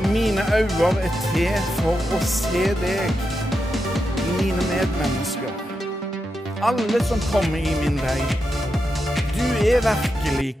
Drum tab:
CC |----------------|----------------|----------------|----------------|
HH |xxoxxxoxxxoxxxox|xxoxxxoxxxoxoxox|xxoxxxoxxxoxxxox|----------------|
CP |----------------|----------------|----------------|----------------|
SD |o---o---o---o---|o---o---o---o---|o-o-o-o-o-o-o-o-|--------------oo|
BD |o---o---o---o---|o---o---o---o---|o---o---o---o---|----------------|

CC |x---------------|----------------|
HH |xxoxxxoxxxoxxxox|xxoxxxoxxxoxoxox|
CP |----x----x--x---|----xx------x---|
SD |----------------|----------------|
BD |o---o---o---o---|o---o---o---o---|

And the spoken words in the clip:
mine øyne er til for å se deg i mine medmennesker, alle som kommer i min vei. Du er virkelig